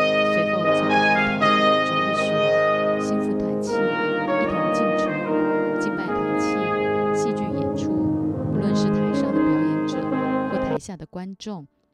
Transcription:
Already playing: tuba G#1, trombone section C3 D#3, french horn section G#3 C4, trumpet section D#5
0.64 trombone section C3 D#3, french horn section G#3 C4, trumpet section D#5
0.89 trumpet section G#5
1.15 trumpet section F5
1.40 trombone section C3 D#3, french horn section G#3 C4, trumpet section D#5
2.16 trombone section C3 D#3, french horn section G#3 C4, trumpet section D#5
3.69 tuba G1, trombone section A#2 D#3, french horn section A#3 D#4, trumpet section A#4
4.28 trumpet section C#5
4.46 trombone section A#2 D#3, french horn section A#3 D#4, trumpet section D#5
5.07 trumpet section C5
5.26 trombone section A#2 D#3, french horn section A#3 D#4, trumpet section A#4
6.06 tuba G#1, timpani G#2, trombone section C3 D#3, french horn section A#3 D#4, trumpet section G#4
6.14 timpani G#2
6.22 timpani G#2
6.30 timpani G#2
6.39 timpani G#2
6.47 timpani G#2
6.55 timpani G#2
6.63 timpani G#2
6.71 timpani G#2
6.79 timpani G#2
6.87 timpani G#2, french horn section G#3
6.95 timpani G#2
7.02 timpani G#2
7.10 timpani G#2
7.18 timpani G#2
7.26 timpani G#2
7.34 timpani G#2
7.42 timpani G#2
7.50 timpani G#2, french horn section C#4
7.58 timpani G#2
7.65 timpani G#2
7.72 timpani G#2, french horn section D#4
7.81 timpani G#2
7.89 timpani G#2
7.96 timpani G#2
8.04 timpani G#2
8.13 timpani G#2
8.20 timpani G#2
8.28 timpani G#2
8.34 timpani G#2, french horn section C4
8.44 timpani G#2
8.52 tuba G#1, timpani G#2, trombone section C3 D#3, french horn section G#3, trumpet section G#4 C5
9.13 french horn section C#4
9.32 trombone section C3 D#3, french horn section D#4, trumpet section G#4 C5
9.92 french horn section C4
10.11 trombone section C3 D#3, french horn section C4, trumpet section G#4 C5
10.50 french horn section C4
10.70 french horn section A#3

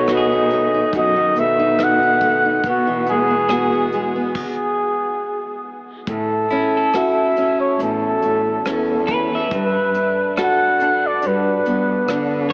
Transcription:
Already playing: cello B2, steel-string acoustic guitar D#3 A3 D#4, clean electric guitar D#4 F#4, flugelhorn C#5
0.07 steel-string acoustic guitar F#4, cross-stick, closed hi-hat
0.13 clean electric guitar G#4, flugelhorn D#5
0.32 steel-string acoustic guitar D#4
0.50 steel-string acoustic guitar A3, closed hi-hat
0.74 steel-string acoustic guitar D#4
0.93 cello F#2, steel-string acoustic guitar B2 F#4, kick, closed hi-hat
0.98 flugelhorn D#5
1.16 steel-string acoustic guitar D#3
1.36 cello B2, steel-string acoustic guitar A3, flugelhorn E5, closed hi-hat
1.59 steel-string acoustic guitar D#4
1.78 steel-string acoustic guitar F#4, cross-stick, closed hi-hat
1.83 flugelhorn F#5
2.03 steel-string acoustic guitar D#4
2.21 steel-string acoustic guitar A3, kick, closed hi-hat
2.45 steel-string acoustic guitar D#4
2.64 cello B2, steel-string acoustic guitar B2 B3, kick, closed hi-hat
2.69 flugelhorn F#4
2.87 steel-string acoustic guitar E3
3.06 steel-string acoustic guitar G#3, flugelhorn G#4, closed hi-hat
3.31 steel-string acoustic guitar B3
3.49 steel-string acoustic guitar F#4, clean electric guitar G#4, cross-stick, closed hi-hat
3.72 steel-string acoustic guitar B3
3.92 steel-string acoustic guitar G#3, closed hi-hat
4.16 steel-string acoustic guitar B3
4.35 flugelhorn G#4, kick, crash
6.07 cello A2, steel-string acoustic guitar A2, flugelhorn A4, kick, closed hi-hat
6.50 steel-string acoustic guitar C#4, clean electric guitar E4, closed hi-hat
6.77 clean electric guitar A4
6.93 steel-string acoustic guitar F#4, flugelhorn E5, cross-stick, closed hi-hat
7.36 steel-string acoustic guitar C#4, closed hi-hat
7.60 flugelhorn C#5
7.79 steel-string acoustic guitar E2, cello A2, closed hi-hat
7.83 flugelhorn A4
8.22 cello A2, steel-string acoustic guitar A3, closed hi-hat
8.65 cello E2, steel-string acoustic guitar C#4, cross-stick, closed hi-hat
9.07 steel-string acoustic guitar E3, clean electric guitar B4, kick, closed hi-hat
9.35 clean electric guitar E5
9.51 cello G2, steel-string acoustic guitar G2, flugelhorn B4, kick, closed hi-hat
9.94 steel-string acoustic guitar D4, closed hi-hat
10.37 steel-string acoustic guitar F#4, clean electric guitar A4, cross-stick, closed hi-hat
10.43 flugelhorn F#5
10.80 steel-string acoustic guitar D4, closed hi-hat
11.07 flugelhorn D5
11.22 cello G2, steel-string acoustic guitar G2, closed hi-hat
11.27 flugelhorn B4
11.65 cello G2, steel-string acoustic guitar B3, closed hi-hat
12.08 cello D3, steel-string acoustic guitar D4, cross-stick, closed hi-hat
12.50 clean electric guitar C#5

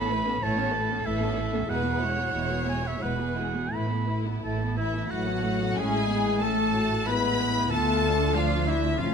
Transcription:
Already playing: double bass section A1, cello section A2, oboe B5
0.10 viola section A3 E4, violin section B4
0.26 viola section B3 C#4, violin section A4
0.40 double bass section A1, cello section A2, viola section A3 E4, violin section B4 C#5, oboe A5
0.57 viola section B3 C#4, violin section A4
0.74 viola section A3 E4, violin section A4 B4
0.90 viola section B3 C#4, violin section A4
1.04 double bass section A1, cello section A2, viola section A3 E4, violin section B4, oboe E5
1.22 viola section B3 C#4, violin section A4
1.37 viola section A3 E4, violin section B4
1.54 viola section B3 C#4, violin section A4
1.67 double bass section E1, cello section E2, viola section G#3 E4, violin section F#4 B4, oboe F#5
1.83 viola section B3 F#4, violin section G#4
2.00 viola section G#3 E4, violin section F#4 C#5
2.17 viola section B3 F#4, violin section G#4
2.33 double bass section E1, cello section E2, viola section G#3 E4, violin section F#4
2.50 viola section B3 F#4, violin section G#4
2.66 viola section G#3 E4, violin section F#4, oboe G#5
2.83 viola section B3 F#4, violin section G#4
2.87 oboe E5
3.00 double bass section E1, cello section E2, viola section G#3 E4, violin section F#4 B4, oboe F#5
3.18 viola section B3 F#4, violin section G#4
3.36 viola section G#3 E4, violin section F#4 G#4
3.55 viola section B3 F#4, violin section G#4
3.71 double bass section A1, cello section A2, viola section A3 E4, violin section E4 B4, oboe B5
3.89 viola section A3 B3, violin section A4
4.07 viola section A3 E4, violin section B4
4.25 viola section A3 B3, violin section A4
4.41 double bass section A1, cello section A2, viola section A3 E4, violin section B4, oboe A5
4.58 viola section A3 B3, violin section A4
4.77 french horn section E3, viola section A3 E4, oboe E4, violin section E4 B4 E5, flute section E5
4.92 viola section A3 B3, violin section A4
5.09 double bass section A1, cello section A2, french horn section F#3, viola section A3 E4, oboe F#4, violin section F#4 B4 F#5, flute section F#5
5.25 viola section A3 B3, violin section A4
5.43 viola section A3 E4, violin section B4
5.59 viola section A3 B3, violin section A4
5.75 double bass section A1, cello section A2, viola section C#4 E4, violin section G#4 G#5, oboe G#4, flute section G#5
5.79 french horn section G#3
6.09 viola section B3
6.41 viola section A3 C#4, french horn section A3, violin section A4 A5, oboe A4, flute section A5
6.75 viola section F#4
7.07 viola section G#3 E4, french horn section B3, oboe B4, violin section B4 B5, flute section B5
7.71 cello section D2, double bass section D2, french horn section A3, viola section B3 F4, oboe A4, violin section A4 A5, flute section A5
8.05 viola section D4
8.35 french horn section F3, viola section F3, oboe F4, violin section F4 F5, flute section F5
8.67 oboe E4, french horn section E4, violin section E4 E5, flute section E5
8.98 double bass section F1, cello section F2, french horn section F3, viola section A3 C#4, oboe F4, violin section F4 F5, flute section F5

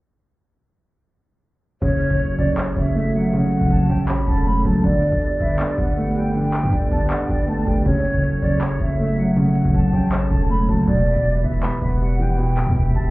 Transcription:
1.82 808-style bass F#1, grand piano C#3, analog synth pad F#3 F#4 A4 C#5, flute C#5, closed hi-hat
1.91 closed hi-hat
2.01 flute C#5, closed hi-hat
2.10 808-style bass F#1, closed hi-hat
2.20 closed hi-hat
2.38 808-style bass F#1, grand piano C#4, flute D5, closed hi-hat
2.48 closed hi-hat
2.57 grand piano C#5, clap, closed hi-hat
2.67 closed hi-hat
2.76 808-style bass F#1, grand piano C#4, flute E5, closed hi-hat
2.86 closed hi-hat
2.95 grand piano A3, flute E5, closed hi-hat
3.00 closed hi-hat
3.05 closed hi-hat
3.09 closed hi-hat
3.14 grand piano F#3, flute F#5, closed hi-hat
3.33 grand piano C#3, flute F#5, closed hi-hat
3.42 closed hi-hat
3.52 closed hi-hat
3.61 808-style bass F#1, closed hi-hat
3.71 808-style bass F#1, flute A5, closed hi-hat
3.89 808-style bass A1, grand piano C#4, flute G5, closed hi-hat
3.99 closed hi-hat
4.08 grand piano C#5, flute B5, clap, closed hi-hat
4.18 closed hi-hat
4.27 808-style bass E1, grand piano C#4, flute A5, closed hi-hat
4.37 closed hi-hat
4.46 grand piano A3, flute B5, closed hi-hat
4.51 closed hi-hat
4.56 closed hi-hat
4.60 closed hi-hat
4.65 808-style bass F#1, grand piano F#3, flute A5, closed hi-hat
4.84 808-style bass G1, grand piano D3, analog synth pad G3 G4 B4, flute D5, closed hi-hat
4.93 closed hi-hat
5.02 flute D5, closed hi-hat
5.12 808-style bass G1, closed hi-hat
5.22 closed hi-hat
5.40 808-style bass G1, grand piano B3, flute E5, closed hi-hat
5.50 closed hi-hat
5.59 grand piano D4, clap, closed hi-hat
5.69 closed hi-hat
5.78 808-style bass G1, grand piano B3, flute F#5, closed hi-hat
5.88 closed hi-hat
5.97 grand piano A3, flute F#5, closed hi-hat
6.02 closed hi-hat
6.06 closed hi-hat
6.11 closed hi-hat
6.16 grand piano G3, flute G5, closed hi-hat
6.35 grand piano D3, flute G5, closed hi-hat
6.44 closed hi-hat
6.54 clap, closed hi-hat
6.63 808-style bass G2, closed hi-hat
6.73 808-style bass G1, flute D5, closed hi-hat
6.91 808-style bass G1, grand piano B3, flute A5, closed hi-hat
7.01 closed hi-hat
7.10 grand piano D4, flute F#5, clap, closed hi-hat
7.20 closed hi-hat
7.29 808-style bass G1, grand piano B3, flute G5, closed hi-hat
7.39 closed hi-hat
7.48 grand piano A3, flute A5, closed hi-hat
7.67 808-style bass G1, grand piano G3, flute G5, closed hi-hat
7.85 808-style bass F#1, grand piano C#3, analog synth pad F#3 F#4 C#5, flute C#5, closed hi-hat
7.95 closed hi-hat
8.04 flute C#5, closed hi-hat
8.14 808-style bass F#1, closed hi-hat
8.23 closed hi-hat
8.42 808-style bass F#1, grand piano C#4, flute D5, closed hi-hat
8.52 closed hi-hat
8.61 grand piano C#5, clap, closed hi-hat
8.71 closed hi-hat
8.79 808-style bass F#1, grand piano C#4, flute E5, closed hi-hat
8.89 closed hi-hat
8.99 grand piano A3, flute E5, closed hi-hat
9.04 closed hi-hat
9.08 closed hi-hat
9.13 closed hi-hat
9.18 grand piano F#3, flute F#5, closed hi-hat
9.36 grand piano C#3, flute F#5, closed hi-hat
9.46 closed hi-hat
9.56 closed hi-hat
9.65 808-style bass F#1, closed hi-hat
9.74 808-style bass F#1, flute A5, closed hi-hat
9.93 808-style bass A1, grand piano C#4, flute G5, closed hi-hat
10.03 closed hi-hat
10.12 grand piano C#5, flute A5, clap, closed hi-hat
10.22 closed hi-hat
10.31 808-style bass E1, grand piano C#4, flute A5, closed hi-hat
10.40 closed hi-hat
10.50 grand piano A3, flute B5, closed hi-hat
10.55 closed hi-hat
10.59 closed hi-hat
10.64 closed hi-hat
10.69 808-style bass F#1, grand piano F#3, flute A5, closed hi-hat
10.87 808-style bass E1, grand piano B2, analog synth pad E3 E4 G4 B4, flute D5, closed hi-hat
10.97 closed hi-hat
11.06 flute E5, closed hi-hat
11.16 808-style bass E1, closed hi-hat
11.25 closed hi-hat
11.44 808-style bass E1, grand piano B3, flute E5, closed hi-hat
11.54 closed hi-hat
11.63 grand piano B4, clap, closed hi-hat
11.73 closed hi-hat
11.82 808-style bass E1, grand piano B3, flute F#5, closed hi-hat
11.91 closed hi-hat
12.01 grand piano G3, flute F#5, closed hi-hat
12.05 closed hi-hat
12.10 closed hi-hat
12.15 closed hi-hat
12.19 grand piano E3, flute G5, closed hi-hat
12.38 grand piano B2, flute G5, closed hi-hat
12.48 closed hi-hat
12.57 clap, closed hi-hat
12.67 808-style bass E2, closed hi-hat
12.76 808-style bass E1, flute E5, closed hi-hat
12.95 808-style bass E1, grand piano B3, flute A5, closed hi-hat
13.05 closed hi-hat

